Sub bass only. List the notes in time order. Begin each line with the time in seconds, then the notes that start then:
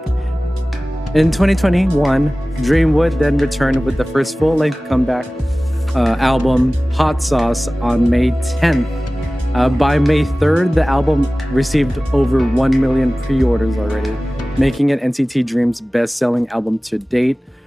0.06 B1
0.73 F#1
1.40 B1
1.90 F#1
2.73 B1
3.40 F#1
5.40 C#2
6.06 G#1
6.73 C#2
7.23 G#1
8.06 C#2
8.73 G#1
9.39 B1
9.73 C#2
10.39 F#2
10.73 B1
11.40 F#1
12.06 B1
12.57 F#1
13.40 B1
14.06 F#1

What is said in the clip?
In 2021, Dream would then return with the first full length comeback uh, album, Hot Sauce, on May 10th. Uh, by May 3rd, the album received over 1 million pre orders already, making it NCT Dream's best selling album to date,